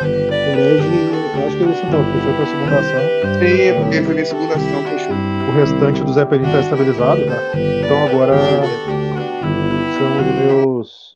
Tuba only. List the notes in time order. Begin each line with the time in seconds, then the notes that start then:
0.01 G1
0.78 G1
1.33 D2
1.88 G1
2.66 C2
3.23 G2
3.77 C2
4.54 C2
5.09 G2
5.65 C2
6.42 G1
6.97 D2
7.53 G1
8.30 G1
8.86 D2
9.41 G1
10.18 C2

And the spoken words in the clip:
herege, eu acho que é isso então. Fechou tua segunda ação. Sim, é porque foi minha segunda ação, fechou. O restante do Zeppelin tá estabilizado, tá? Então agora Beleza. são os meus